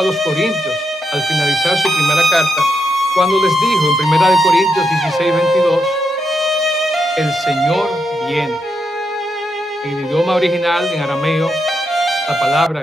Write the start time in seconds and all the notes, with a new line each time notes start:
Already playing: D#5
1.04 G5
1.85 D#6
2.58 C#6
3.30 C6
4.02 A#5
4.74 G#5
5.11 C5
5.83 C#5
6.18 D#5
6.94 F5
7.74 A#4
8.65 G#4
10.05 C5
10.73 D#5
11.02 C#5
11.47 D#5
11.68 G5
11.88 F5
12.07 G5
12.26 F5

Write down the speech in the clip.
a los corintios al finalizar su primera carta, cuando les dijo en Primera de Corintios 16, 22, el Señor viene. En el idioma original, en arameo, la palabra,